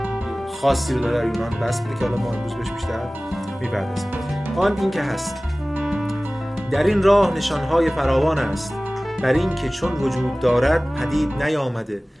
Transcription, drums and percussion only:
0.04 high conga, low agogo
0.21 high conga, low agogo
0.37 high conga
0.53 high conga, low agogo
0.70 high conga, low timbale, low agogo
0.86 high conga, low agogo
1.02 high conga, low agogo
1.19 high conga
1.35 high conga, low agogo
1.51 high conga, low conga, low agogo
1.68 high conga, low conga, low agogo
1.84 high conga
2.00 high conga, low timbale, low agogo
2.17 high conga, low agogo
2.33 high conga, low agogo
2.50 high conga
2.66 high conga, low agogo
2.82 high conga, low agogo
2.99 high conga
3.15 high conga, low agogo
3.31 high conga, low agogo
3.48 high conga, low agogo
3.64 high conga, low agogo
3.81 high conga
3.96 high conga, low agogo
4.13 high conga, low conga, high timbale, low agogo
4.29 high conga, low conga, low agogo
4.45 high conga, low timbale
4.61 high conga, low timbale, low agogo
4.78 high conga, low timbale, low agogo
4.94 high conga, low agogo
5.11 high conga
5.27 high conga, low agogo
5.43 high conga, low agogo
5.59 high conga
5.76 high conga, low agogo
5.92 high conga, low timbale, low agogo
6.09 high conga, low agogo
6.25 high conga, low agogo
6.42 high conga
6.57 high conga, low agogo
6.74 high conga, low conga, low agogo
6.90 high conga, low conga, low agogo
7.06 high conga
7.23 high conga, low timbale, low agogo
7.39 high conga, low agogo
7.55 high conga, low agogo
7.71 high conga
7.88 high conga, low agogo
8.04 high conga, low agogo
8.20 high conga
8.36 high conga, low agogo
8.53 high conga, low agogo
8.69 high conga, low agogo
8.86 high conga, low agogo
9.02 high conga
9.18 high conga, low agogo
9.35 high conga, low conga, low agogo
9.51 high conga, low agogo
9.67 high conga
9.83 high conga, low agogo
9.99 high conga, low agogo
10.16 high conga, low agogo
10.32 high conga
10.48 high conga, low agogo
10.64 high conga, low agogo
10.80 high conga
10.97 high conga, low agogo
11.13 high conga, low timbale, low agogo
11.30 high conga, low agogo

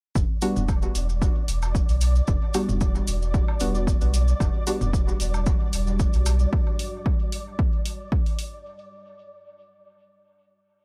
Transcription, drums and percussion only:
0.15 kick, mid tom, cabasa
0.42 open hi-hat, cabasa
0.56 mid tom, cabasa
0.68 kick, cabasa, low woodblock
0.82 cabasa
0.95 open hi-hat, cabasa
1.09 cabasa
1.22 kick, cabasa
1.48 open hi-hat, cabasa
1.62 cabasa, low woodblock
1.75 kick, cabasa
1.89 open hi-hat, cabasa
2.01 open hi-hat, cabasa
2.15 cabasa
2.27 kick, mid tom, cabasa
2.54 open hi-hat, cabasa, low woodblock
2.69 mid tom, cabasa
2.81 kick, cabasa
2.95 cabasa
3.07 open hi-hat, cabasa
3.22 cabasa
3.34 kick, cabasa
3.48 low woodblock
3.60 open hi-hat, cabasa
3.75 cabasa
3.87 kick, cabasa
4.01 open hi-hat, cabasa
4.14 open hi-hat, cabasa
4.28 cabasa
4.40 kick, mid tom, cabasa, low woodblock
4.67 open hi-hat, cabasa
4.81 mid tom, cabasa
4.93 kick, cabasa
5.08 cabasa
5.20 open hi-hat, cabasa
5.34 cabasa, low woodblock
5.46 kick, cabasa
5.73 open hi-hat, cabasa
5.87 cabasa
5.99 kick, cabasa
6.13 open hi-hat, cabasa
6.26 open hi-hat, cabasa, low woodblock
6.39 cabasa
6.53 kick
6.79 open hi-hat
7.06 kick
7.32 open hi-hat
7.59 kick
7.86 open hi-hat
8.12 kick
8.26 open hi-hat
8.39 open hi-hat

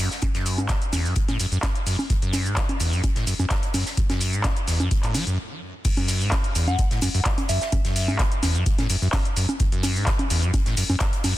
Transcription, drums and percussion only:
0.11 snare, shaker
0.22 kick, closed hi-hat, high conga, shaker
0.35 snare, closed hi-hat, shaker
0.46 closed hi-hat, open hi-hat, shaker
0.58 closed hi-hat, high conga, shaker
0.69 kick, snare, clap, closed hi-hat, shaker
0.82 closed hi-hat, shaker
0.92 snare, closed hi-hat, open hi-hat, high conga, shaker
1.05 shaker
1.16 kick, closed hi-hat, shaker
1.28 snare, closed hi-hat, high conga, shaker
1.40 closed hi-hat, open hi-hat, shaker
1.52 closed hi-hat, shaker
1.63 kick, snare, clap, closed hi-hat, high conga, shaker
1.75 closed hi-hat, shaker
1.86 closed hi-hat, open hi-hat, shaker
1.99 high conga, shaker
2.10 kick, closed hi-hat, shaker
2.22 closed hi-hat, shaker
2.33 snare, closed hi-hat, open hi-hat, high conga, shaker
2.46 closed hi-hat, shaker
2.56 kick, snare, clap, closed hi-hat, shaker
2.69 closed hi-hat, high conga, shaker
2.80 closed hi-hat, open hi-hat, shaker
2.93 shaker
3.04 kick, closed hi-hat, high conga, shaker
3.16 snare, closed hi-hat, shaker
3.27 closed hi-hat, open hi-hat, shaker
3.39 high conga, shaker
3.50 kick, snare, clap, closed hi-hat, shaker
3.63 closed hi-hat, shaker
3.74 closed hi-hat, open hi-hat, high conga, shaker
3.86 snare, shaker
3.97 kick, closed hi-hat, shaker
4.10 snare, closed hi-hat, high conga, shaker
4.21 closed hi-hat, open hi-hat, shaker
4.33 closed hi-hat, shaker
4.44 kick, snare, clap, closed hi-hat, high conga, shaker
4.56 closed hi-hat, shaker
4.68 snare, closed hi-hat, open hi-hat, shaker
4.80 closed hi-hat, high conga, shaker
4.91 kick, closed hi-hat, shaker
5.03 clap, closed hi-hat, shaker
5.14 snare, closed hi-hat, open hi-hat, high conga, shaker
5.27 closed hi-hat, shaker
5.85 kick, closed hi-hat, crash, shaker
5.97 closed hi-hat, high conga, shaker
6.08 snare, closed hi-hat, open hi-hat, shaker
6.21 shaker
6.31 kick, snare, clap, closed hi-hat, high conga, shaker
6.44 closed hi-hat, shaker
6.55 closed hi-hat, open hi-hat, shaker
6.68 closed hi-hat, high conga, shaker
6.79 kick, closed hi-hat, shaker
6.91 snare, closed hi-hat, shaker
7.01 closed hi-hat, open hi-hat, high conga, shaker
7.14 open hi-hat, shaker
7.25 kick, snare, clap, closed hi-hat, shaker
7.38 closed hi-hat, high conga, shaker
7.49 closed hi-hat, open hi-hat, shaker
7.61 snare, closed hi-hat, shaker
7.72 kick, closed hi-hat, high conga, shaker
7.85 snare, closed hi-hat, shaker
7.96 closed hi-hat, open hi-hat, shaker
8.08 high conga, shaker
8.19 kick, snare, clap, closed hi-hat, shaker
8.32 closed hi-hat, shaker
8.43 snare, closed hi-hat, open hi-hat, high conga, shaker
8.55 closed hi-hat, shaker
8.66 kick, closed hi-hat, shaker
8.78 snare, closed hi-hat, high conga, shaker
8.89 closed hi-hat, open hi-hat, shaker
9.02 shaker
9.13 kick, snare, clap, closed hi-hat, open hi-hat, high conga, shaker
9.25 closed hi-hat, shaker
9.36 closed hi-hat, open hi-hat, shaker
9.49 closed hi-hat, high conga, shaker
9.60 kick, closed hi-hat, shaker
9.72 closed hi-hat, shaker
9.83 snare, closed hi-hat, open hi-hat, high conga, shaker
9.96 shaker
10.06 kick, snare, clap, closed hi-hat, shaker
10.19 closed hi-hat, high conga, shaker
10.30 closed hi-hat, open hi-hat, shaker
10.43 closed hi-hat, shaker
10.54 kick, closed hi-hat, high conga, shaker
10.66 snare, closed hi-hat, shaker
10.77 closed hi-hat, open hi-hat, shaker
10.90 open hi-hat, high conga, shaker
11.00 kick, snare, clap, closed hi-hat, shaker
11.13 closed hi-hat, shaker
11.24 closed hi-hat, open hi-hat, high conga, shaker

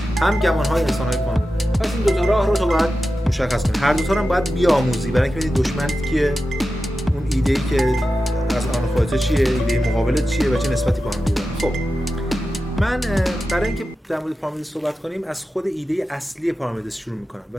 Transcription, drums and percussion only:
0.17 closed hi-hat, claves
0.32 claves
0.65 closed hi-hat
0.89 snare
1.12 closed hi-hat
1.36 kick
1.60 closed hi-hat
1.74 kick, closed hi-hat
1.84 snare
2.08 closed hi-hat, claves
2.23 claves
2.56 closed hi-hat
2.70 claves
2.79 snare
3.03 closed hi-hat
3.26 kick
3.51 closed hi-hat
3.65 kick, closed hi-hat
3.74 snare
3.98 closed hi-hat, claves
4.13 claves
4.46 closed hi-hat
4.69 snare
4.93 closed hi-hat
5.17 kick
5.41 closed hi-hat
5.55 kick, closed hi-hat
5.65 snare
5.80 closed hi-hat
5.89 closed hi-hat, claves
6.04 claves
6.36 closed hi-hat
6.51 claves
6.60 snare
6.84 closed hi-hat
6.99 closed hi-hat
7.07 kick
7.31 closed hi-hat
7.46 kick, closed hi-hat
7.55 snare
7.79 closed hi-hat, claves
7.94 claves
8.26 closed hi-hat
8.50 snare
8.74 closed hi-hat
8.97 kick
9.22 closed hi-hat
9.36 kick, closed hi-hat
9.45 snare
9.69 closed hi-hat, claves
9.84 claves
10.17 closed hi-hat
10.32 claves
10.40 snare
10.64 closed hi-hat
10.88 kick
11.12 closed hi-hat
11.26 kick, closed hi-hat
11.36 snare
11.60 closed hi-hat, claves
11.74 claves
12.07 closed hi-hat
12.31 snare
12.55 closed hi-hat
12.78 kick
13.02 closed hi-hat
13.17 kick, closed hi-hat
13.26 snare
13.41 closed hi-hat
13.50 closed hi-hat, claves
13.64 claves

